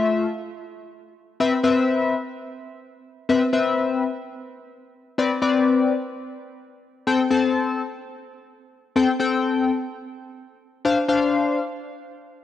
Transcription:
Already playing: A3 F4 E5
1.40 C4 B4 E5
1.63 C4 B4 E5
3.29 C4 B4 E5
3.53 C4 B4 E5
5.18 C4 B4 D5
5.42 C4 B4 D5
7.07 C4 A4 G5
7.30 C4 A4 A5
8.96 C4 A4 G5
9.20 C4 A4 G5
10.85 D4 C5 F5
11.08 D4 C5 F5

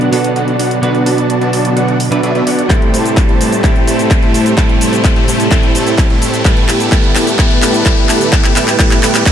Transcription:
Already playing: D3 F#3 B3 F#4 B4, riser
0.01 closed hi-hat
0.11 B1 B2 F#3 B3 D4 F#4 A4 D5 F#5, open hi-hat
0.24 closed hi-hat
0.36 B1 B3 D4 F#4 D5 F#5, closed hi-hat
0.48 closed hi-hat
0.59 B1 B3 D4 F#4 D5 F#5, open hi-hat
0.71 closed hi-hat
0.82 B1 B2 F#3 B3 D4 F#4 B4 D5 F#5, closed hi-hat
0.95 closed hi-hat
1.06 B1 B3 D4 F#4 D5 A5, open hi-hat
1.18 closed hi-hat
1.30 closed hi-hat
1.41 B1 B3 D4 F#4 D5 A5, closed hi-hat
1.53 B1 B3 D4 F#4 D5 A5, open hi-hat
1.65 closed hi-hat
1.76 B1 B3 D4 F#4 D5 F#5, closed hi-hat
1.88 closed hi-hat
2.00 open hi-hat
2.11 B1 B2 F#3 B3 D4 F#4 B4 D5 E5, closed hi-hat
2.22 B1 B2 F#3 B3 D4 F#4 B4 D5 E5, closed hi-hat
2.35 B1 B3 D4 F#4 D5 E5, closed hi-hat
2.47 B1 B3 D4 F#4 D5 F#5, open hi-hat
2.59 closed hi-hat
2.69 A1 A2 C3 G3 A3 C4 E4 G4 A4 C5 G5, kick, clap, closed hi-hat, cabasa
2.82 closed hi-hat
2.93 A1 A3 E4 G4 C5 A5, open hi-hat, cabasa
3.06 closed hi-hat, cabasa
3.17 kick, clap, closed hi-hat, cabasa
3.29 A1 A3 E4 G4 C5 A5, closed hi-hat
3.40 A1 A3 E4 G4 C5 A5, open hi-hat, cabasa
3.52 closed hi-hat, cabasa
3.63 A1 A2 G3 A3 C4 E4 G4 A4 G5, kick, clap, closed hi-hat, cabasa
3.76 closed hi-hat
3.87 A1 A3 E4 G4 C5 A5, open hi-hat, cabasa
3.99 closed hi-hat, cabasa
4.11 kick, clap, closed hi-hat, cabasa
4.22 A1 A3 E4 G4 C5 A5, closed hi-hat
4.34 A1 A3 E4 G4 C5 A5, open hi-hat, cabasa
4.46 closed hi-hat, cabasa
4.56 A1 A2 G3 A3 C4 E4 G4 A4 G5, kick, clap, closed hi-hat, cabasa
4.69 closed hi-hat
4.81 A1 A3 E4 G4 C5 A5, open hi-hat, cabasa
4.93 closed hi-hat, cabasa
5.04 kick, clap, closed hi-hat, cabasa
5.16 A1 A3 E4 G4 C5 A5, closed hi-hat
5.28 A1 A3 E4 G4 C5 A5, open hi-hat, cabasa
5.40 closed hi-hat, cabasa
5.50 A1 A2 G3 A3 C4 E4 G4 A4 C5 G5, kick, clap, closed hi-hat, cabasa
5.63 closed hi-hat
5.75 A1 A3 E4 G4 C5 A5, open hi-hat, cabasa
5.87 closed hi-hat, cabasa
5.98 kick, clap, closed hi-hat, cabasa
6.10 A1 A3 E4 G4 C5 A5, closed hi-hat
6.22 A1 A3 E4 G4 C5 A5, open hi-hat, cabasa
6.34 closed hi-hat, cabasa
6.44 E1 A2 D3 G3 A3 B3 E4 G4 A4, kick, clap, closed hi-hat, cabasa
6.57 closed hi-hat
6.69 E1 A3 E4 G4 B4 A5, clap, open hi-hat, cabasa
6.80 closed hi-hat, cabasa
6.91 A2 G3 A3 B3 E4 A4 B4, kick, clap, closed hi-hat, cabasa
7.04 closed hi-hat
7.15 E1 A3 E4 G4 B4 A5, clap, open hi-hat, cabasa
7.27 closed hi-hat, cabasa
7.38 E1 A2 G3 A3 B3 E4 G4 A4 B4 G5, kick, clap, closed hi-hat, cabasa
7.51 closed hi-hat
7.62 E1 A3 E4 G4 B4 A5, clap, open hi-hat, cabasa
7.74 closed hi-hat, cabasa
7.84 A2 G3 A3 B3 E4 G4 A4 B4 G5, kick, clap, closed hi-hat, cabasa
7.97 closed hi-hat
8.09 E1 A3 E4 G4 B4 A5, clap, open hi-hat, cabasa
8.21 closed hi-hat, cabasa
8.31 A2 G3 A3 B3 E4 G4 A4 B4 G5, kick, clap, closed hi-hat, cabasa
8.44 clap, closed hi-hat
8.55 E1 A2 G3 A3 B3 E4 G4 A4 B4 G5, clap, open hi-hat, cabasa
8.68 clap, closed hi-hat, cabasa
8.78 A2 G3 A3 B3 E4 G4 A4 G5, kick, clap, closed hi-hat, cabasa
8.91 clap, closed hi-hat
9.02 E1 A2 G3 A3 B3 E4 G4 A4 B4 G5, clap, open hi-hat, cabasa
9.15 clap, closed hi-hat, cabasa
9.25 A2 G3 B3 E4 A4, kick, clap, closed hi-hat, reverse cymbal, cabasa

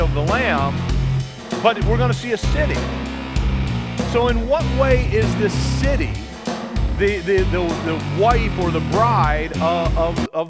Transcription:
Already playing: F1 F2 C3
0.27 D#2 D#3 A#3 D#4, snare, ride
0.58 F1 F2 C3 F3, ride
0.76 snare
0.89 F1 F2 C3, kick, ride
1.20 ride
1.38 snare
1.51 snare, ride
1.82 F1 F2 C3, kick, ride
2.12 ride
2.43 C2 C3 G3 C4, kick, ride
2.75 snare, ride
3.06 ride
3.35 C2 G2 C3, kick, ride
3.66 A#1 A#2 F3 A#3, ride
3.98 C2 G2, snare, ride
4.29 kick, ride
4.59 C2 C3 G3 C4, ride
4.90 C2 G2, kick, ride
5.20 A#1 A#2 F3 A#3, snare, ride
5.52 C2 G2 C3, ride
5.84 C2 G2, kick, ride
6.15 ride
6.32 snare
6.45 snare, ride
6.76 C2 G2, kick, ride
7.07 ride
7.38 G1 G2 D3 G3, kick, ride
7.69 snare, ride
8.00 ride
8.17 snare
8.30 F1 F2 C3 F3, kick, ride
8.61 D#2 A#2 D#3, ride
8.92 F1 F2 C3, snare, ride
9.24 kick, ride
9.54 F2 F3 C4 F4, ride
9.85 F1 F2 C3, kick, ride
10.16 D#2 D#3 A#3 D#4, snare, ride

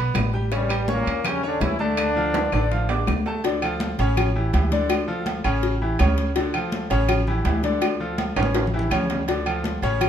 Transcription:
Already playing: B1 B3 B4 B5
0.14 A1, high bongo, low bongo, high conga, high timbale, low timbale, claves
0.33 G3 G4 G5, high bongo, high conga
0.51 G2 C#3 G3 C#4 C#5, high bongo, high conga, high timbale
0.70 G3 G4 G5, high conga, high timbale, claves
0.88 A#2 A#3 C#4 C#5 C#6, high bongo, high conga, low timbale
1.06 E2, high bongo, high conga, high timbale
1.24 C#3 G3 C#4 G4 G5, high bongo, high conga, low conga, high timbale, claves
1.43 D3 C#4 D4 C#5 C#6, high bongo, high conga
1.61 D2 E3 E4, high bongo, low bongo, high conga, high timbale, low timbale
1.79 D3 A3 D4 A4 A5, high bongo, high conga
1.97 high bongo, high conga, high timbale, claves
2.16 F3 F4 F5, high conga
2.34 high bongo, high conga, high timbale
2.52 A1 D3 D4 D5, high bongo, high timbale, claves
2.71 F3 F4 F5, high bongo, high conga
2.89 D4 D5 D6, high bongo, high conga, low timbale
3.07 D2, high bongo, low bongo, high conga, low timbale, claves
3.25 A3 A4 A5, high bongo, high conga, low timbale
3.44 D3 D4 D5, cowbell, high conga, low agogo
3.62 F3 F4 A4, high conga, low agogo, claves
3.80 cowbell, high conga, low timbale
3.99 A1 C#3 C#4 C#5, cowbell, low agogo
4.17 cowbell, high conga, low conga, low agogo, claves
4.35 E3 E4 G4, high conga
4.53 D2 E3 E4 G4, cowbell, high conga, low timbale, low agogo
4.72 D3 D4 D5, cowbell, high conga
4.90 cowbell, high conga, low agogo, claves
5.08 F3 F4 A4, high conga
5.26 cowbell, high conga, low timbale, low agogo
5.44 A1 C#3 C#4 C#5, low agogo, claves
5.63 cowbell, high conga
5.81 E3 E4 G4, high conga
5.99 D2 C#3 C#4 C#5, cowbell, high conga, low timbale, low agogo, claves
6.18 cowbell, high conga
6.36 D3 D4 D5, cowbell, high conga, low agogo
6.54 F3 F4 A4, high conga, low agogo, claves
6.72 cowbell, high conga, low timbale
6.90 A1 C#3 C#4 C#5, cowbell, high conga, low agogo
7.09 cowbell, high conga, low conga, low agogo, claves
7.27 E3 E4 G4, high conga, low conga
7.45 D2 E3 E4 G4, cowbell, high conga, low timbale, low agogo
7.63 D3 D4 D5, cowbell, high conga
7.82 cowbell, high conga, low agogo, claves
8.00 F3 F4 A4, high conga
8.18 cowbell, high conga, low timbale, low agogo
8.36 A1 C#3 C#4 C#5, high timbale, low agogo, claves
8.43 high conga
8.55 cowbell, high timbale
8.67 low conga
8.73 E3 E4 G4
8.79 low conga
8.90 D2 C#3 C#4 C#5, cowbell, low conga, low timbale, low agogo, claves
9.03 low conga
9.10 cowbell, low timbale
9.15 low conga
9.27 D3 D4 D5, cowbell, high conga, low agogo
9.46 F3 F4 A4, high conga, low agogo, claves
9.64 cowbell, high conga, low timbale
9.82 A1 C#3 C#4 C#5, cowbell, high conga, low agogo
10.01 cowbell, high conga, low conga, low agogo, claves

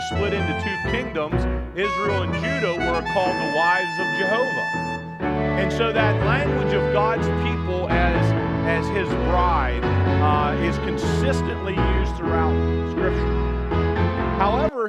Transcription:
Already playing: F#5
0.10 E2 E3 A3 C#4 A4
0.15 E5
0.35 F2 F3 A3 C4 A4 G5
0.63 A5
0.83 C2 C3 F3 A3 C4 A4
0.88 B5
1.31 B1 B2 D#3 F#3 B3 F#4
1.83 C#5
2.04 F#1 F#2 D#3 F#3 B3 F#4
2.08 B4
2.28 E2 E3 G#3 B3 G#4
2.32 D5
2.43 E5
2.77 B1 B2 E3 G#3 B3 G#4 F#5
2.94 G#5
3.06 F#1 A5
3.14 G1
3.19 G#1
3.25 A1 A2 E3 B3 C#4 A4
3.99 E1 E2 E3 B3 C#4 A4
4.23 A1 A2 E3 B3 C#4 A4
4.73 E1 E2 E3 B3 C#4 A4
5.20 D2 D3 F#3 A3 D4 F#4 F#5
5.24 A4
5.36 E5
5.72 D5
5.96 A1 A2 F#3 A3 D4 F#4 A4
6.20 D2 D3 G3 B3 D4 G4 A4 C#5
6.44 D2 D3 G3 B3 D4 G4 A4 B4
7.16 E2 E3 G#3 B3 E4 G#4
7.89 B1 B2 E3 G#3 B3 E4 G#4
8.13 A1 A2 E3 A3 C#4 E4 A4
8.35 E1 E2 E3 A3 C#4 A4
8.39 C#4 E4 A4
9.07 B1 B2 D3 F#3 B3 D4 F#4
9.11 F#4 B4
9.82 F#1 F#2 D3 F#3 B3 D4 F#4 B4
10.06 F#1 F#2 C#3 F#3 A3 C#4 F#4 A4
10.29 C#2 C#3 F#3 A3 C#4 F#4 A4
10.33 F#4
11.02 E2 E3 G#3 B3 E4 G#4
11.76 B1 B2 E3 G#3 B3 E4 G#4
12.23 E2 E3 G#3 B3 E4 G#4
12.96 B1 B2 E3 G#3 B3 E4 G#4
13.71 E2 E3 G#3 B3 E4 G#4
13.95 F2 F3 A3 C4 F4 A4
14.17 C2 C3 F3 A3 C4 F4 A4
14.22 A4

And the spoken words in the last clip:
split into two kingdoms, Israel and Judah were called the wives of Jehovah. And so that language of God's people as, as his bride uh, is consistently used throughout Scripture. However,